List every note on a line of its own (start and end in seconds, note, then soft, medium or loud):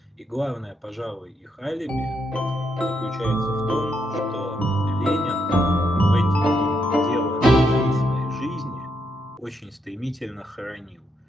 1.89 2.25 C2 soft
1.89 2.25 C3 soft
1.89 3.27 C3 soft
1.89 2.32 G5 soft
2.11 3.01 C4 soft
2.35 2.68 E4 soft
2.35 2.78 E4 soft
2.35 2.69 C5 soft
2.35 2.69 E5 soft
2.35 2.77 C6 medium
2.56 3.91 E5 soft
2.80 3.69 E4 soft
2.80 3.14 E4 soft
2.80 3.14 C5 soft
2.80 3.14 E5 soft
2.80 3.23 E6 medium
3.02 3.46 C4 soft
3.24 3.61 A1 medium
3.24 4.63 A2 medium
3.24 3.61 A2 medium
3.24 3.67 D6 medium
3.47 4.36 C4 soft
3.70 4.14 E4 soft
3.70 4.04 E4 medium
3.70 4.04 C5 soft
3.70 4.04 E5 medium
3.70 3.91 C6 medium
3.92 5.27 E5 soft
3.92 4.35 A5 medium
4.15 4.49 E4 medium
4.15 5.05 E4 soft
4.15 4.50 C5 medium
4.15 4.50 E5 medium
4.37 4.62 C4 soft
4.60 4.97 G1 medium
4.60 5.54 G2 medium
4.60 4.97 G2 medium
4.60 5.03 B5 medium
4.84 5.54 B3 soft
5.06 5.54 E4 medium
5.06 5.40 E4 medium
5.06 5.40 B4 medium
5.06 5.41 E5 medium
5.06 5.28 E6 medium
5.29 5.54 E5 medium
5.29 5.51 E6 medium
5.51 5.89 F1 medium
5.51 6.00 F2 medium
5.51 5.89 F2 medium
5.51 5.87 D4 medium
5.51 5.86 C5 medium
5.51 5.87 F5 medium
5.51 5.95 D6 medium
5.74 6.45 F4 medium
5.74 6.69 D5 medium
5.98 6.36 G1 medium
5.98 6.36 G2 medium
5.98 7.44 G2 medium
5.98 6.32 B5 medium
6.22 7.18 A3 medium
6.35 6.46 A5 medium
6.45 6.82 D4 medium
6.45 6.92 F4 medium
6.45 6.81 A4 medium
6.45 6.81 F5 medium
6.45 6.79 B5 medium
6.70 7.45 D5 medium
6.83 6.94 C6 medium
6.93 7.31 D4 medium
6.93 7.44 F4 medium
6.93 7.30 A4 medium
6.93 7.30 F5 medium
6.93 7.39 B5 medium
7.19 7.45 A3 soft
7.40 7.69 C2 medium
7.40 7.69 C3 medium
7.40 7.69 G3 medium
7.40 7.69 C4 medium
7.40 7.70 E4 medium
7.40 7.69 E4 medium
7.40 7.69 G4 medium
7.40 7.69 E5 medium
7.40 7.69 C6 medium
7.45 7.69 C5 medium